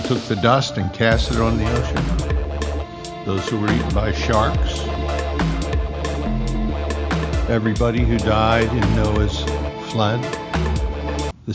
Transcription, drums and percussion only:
0.05 snare loud
0.05 closed hi-hat medium
0.16 snare medium
1.12 kick loud
1.12 crash loud
1.33 closed hi-hat medium
1.76 cross-stick medium
1.76 closed hi-hat medium
1.97 snare loud
1.97 clap medium
2.09 closed hi-hat soft
2.19 closed hi-hat medium
2.30 kick loud
2.30 cross-stick medium
2.62 cross-stick medium
2.62 open hi-hat medium
3.05 closed hi-hat medium
3.47 cross-stick medium
3.47 closed hi-hat medium
3.69 cross-stick medium
3.69 snare loud
3.69 clap medium
3.80 cross-stick medium
3.80 closed hi-hat soft
3.90 kick loud
3.90 closed hi-hat medium
4.23 cross-stick medium
4.33 open hi-hat medium
4.55 kick loud
4.76 closed hi-hat medium
5.19 cross-stick medium
5.19 closed hi-hat medium
5.40 snare loud
5.40 clap medium
5.52 closed hi-hat soft
5.62 closed hi-hat medium
5.73 kick loud
5.73 cross-stick medium
6.05 cross-stick medium
6.05 open hi-hat medium
6.47 closed hi-hat medium
6.90 cross-stick medium
6.90 closed hi-hat medium
7.12 cross-stick medium
7.12 snare loud
7.12 clap medium
7.23 cross-stick medium
7.23 closed hi-hat soft
7.33 kick loud
7.33 closed hi-hat medium
7.66 cross-stick medium
7.76 kick medium
7.76 open hi-hat medium
7.97 kick loud
8.19 closed hi-hat medium
8.62 cross-stick medium
8.62 closed hi-hat medium
8.83 snare loud
8.83 clap medium
8.94 closed hi-hat soft
9.04 closed hi-hat medium
9.16 kick loud
9.16 cross-stick medium
9.47 cross-stick medium
9.47 open hi-hat medium
9.90 closed hi-hat medium
10.33 cross-stick medium
10.33 closed hi-hat medium
10.54 cross-stick medium
10.54 snare loud
10.54 clap medium
10.66 cross-stick medium
10.66 closed hi-hat soft
10.76 kick loud
10.76 closed hi-hat medium
11.09 cross-stick medium
11.19 open hi-hat loud

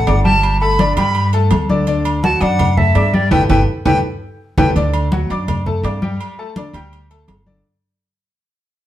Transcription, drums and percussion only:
0.07 high conga soft
0.07 low timbale medium
0.07 low agogo medium
0.25 high conga medium
0.43 high conga soft
0.43 low agogo loud
0.61 high conga soft
0.79 high conga loud
0.79 low timbale medium
0.79 low agogo medium
0.97 high conga soft
0.97 low agogo loud
1.15 high conga soft
1.15 low agogo medium
1.33 high conga soft
1.33 low agogo medium
1.51 high conga medium
1.51 low timbale medium
1.51 low agogo loud
1.70 high conga medium
1.87 high conga soft
1.87 low agogo medium
2.05 high conga soft
2.05 low agogo loud
2.23 high conga loud
2.23 low timbale medium
2.41 high conga soft
2.41 low agogo medium
2.59 high conga soft
2.59 low conga medium
2.59 low agogo loud
2.77 high conga soft
2.77 low conga medium
2.95 low timbale medium
2.95 low agogo medium
3.14 high conga loud
3.32 low conga loud
3.32 high timbale loud
3.50 low conga loud
3.50 high timbale loud
3.86 low conga loud
3.86 high timbale loud
4.58 low conga loud
4.58 high timbale loud
4.76 high conga soft
4.76 low agogo medium
4.94 high conga soft
4.94 low agogo loud
5.12 high conga loud
5.12 low timbale medium
5.30 high conga soft
5.30 low agogo medium
5.48 high conga soft
5.48 low conga medium
5.48 low agogo loud
5.66 high conga soft
5.66 low conga medium
5.84 high conga soft
5.84 low timbale loud
5.84 low agogo medium
6.02 high conga loud
6.20 high conga soft
6.20 low agogo loud
6.38 high conga soft
6.56 high conga loud
6.56 low timbale medium
6.56 low agogo medium
6.74 low agogo loud
6.93 high conga soft
6.93 low agogo medium
7.11 high conga soft
7.11 low agogo medium
7.28 high conga medium
7.28 low timbale loud
7.28 low agogo loud
7.47 high conga medium

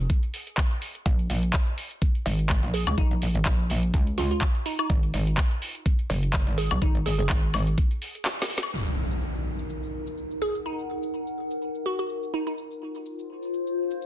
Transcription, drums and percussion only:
0.10 kick loud
0.10 closed hi-hat medium
0.23 closed hi-hat soft
0.34 open hi-hat loud
0.47 closed hi-hat soft
0.57 kick loud
0.57 clap loud
0.57 closed hi-hat medium
0.71 closed hi-hat soft
0.82 open hi-hat loud
0.95 closed hi-hat soft
1.06 kick loud
1.06 closed hi-hat medium
1.19 closed hi-hat soft
1.30 open hi-hat loud
1.43 closed hi-hat soft
1.53 kick loud
1.53 clap loud
1.53 closed hi-hat medium
1.67 closed hi-hat soft
1.78 open hi-hat loud
1.91 closed hi-hat soft
2.02 kick loud
2.02 closed hi-hat medium
2.15 closed hi-hat soft
2.26 open hi-hat loud
2.39 closed hi-hat soft
2.50 kick loud
2.50 clap loud
2.50 closed hi-hat medium
2.63 closed hi-hat soft
2.74 open hi-hat loud
2.87 closed hi-hat soft
2.87 high woodblock medium
2.98 kick loud
2.98 closed hi-hat medium
3.11 closed hi-hat soft
3.22 open hi-hat loud
3.35 closed hi-hat medium
3.46 kick loud
3.46 clap loud
3.46 closed hi-hat medium
3.59 closed hi-hat soft
3.70 open hi-hat loud
3.83 closed hi-hat medium
3.94 kick loud
3.94 closed hi-hat medium
4.07 closed hi-hat soft
4.18 open hi-hat loud
4.31 closed hi-hat medium
4.41 kick loud
4.41 clap loud
4.41 closed hi-hat medium
4.55 closed hi-hat soft
4.66 open hi-hat loud
4.79 closed hi-hat medium
4.79 high woodblock medium
4.90 kick loud
4.90 closed hi-hat medium
5.03 closed hi-hat soft
5.14 open hi-hat loud
5.27 closed hi-hat medium
5.37 kick loud
5.37 clap loud
5.37 closed hi-hat medium
5.51 closed hi-hat soft
5.62 open hi-hat loud
5.75 closed hi-hat medium
5.86 kick loud
5.86 closed hi-hat medium
5.99 closed hi-hat soft
6.10 open hi-hat medium
6.23 closed hi-hat medium
6.33 kick loud
6.33 clap loud
6.33 closed hi-hat medium
6.47 closed hi-hat soft
6.58 open hi-hat loud
6.71 closed hi-hat medium
6.71 high woodblock medium
6.82 kick loud
6.82 closed hi-hat medium
6.95 closed hi-hat soft
7.06 open hi-hat loud
7.19 closed hi-hat medium
7.29 kick loud
7.29 clap loud
7.29 closed hi-hat medium
7.43 closed hi-hat soft
7.54 open hi-hat loud
7.54 high woodblock medium
7.67 closed hi-hat medium
7.78 kick loud
7.78 closed hi-hat medium
7.91 closed hi-hat soft
8.02 open hi-hat medium
8.15 closed hi-hat medium
8.25 snare medium
8.25 clap loud
8.25 closed hi-hat medium
8.39 snare medium
8.39 closed hi-hat soft
8.50 open hi-hat loud
8.58 snare loud
8.63 closed hi-hat medium
8.63 high woodblock medium
8.74 shaker soft
8.87 shaker soft
9.11 shaker medium
9.22 shaker soft
9.35 shaker soft
9.59 shaker medium
9.70 shaker medium
9.83 shaker soft
10.07 shaker medium
10.18 shaker soft
10.31 shaker soft
10.55 shaker medium
10.66 shaker medium
10.79 shaker soft
11.03 shaker medium
11.14 shaker soft
11.27 shaker soft
11.51 shaker medium
11.62 shaker soft
11.75 shaker soft
11.99 shaker medium
12.10 shaker soft
12.23 shaker soft
12.47 shaker medium
12.58 shaker soft
12.71 shaker soft
12.95 shaker medium
13.06 shaker soft
13.19 shaker soft
13.43 shaker medium
13.54 shaker soft
13.67 shaker soft
13.91 shaker medium
14.02 shaker soft

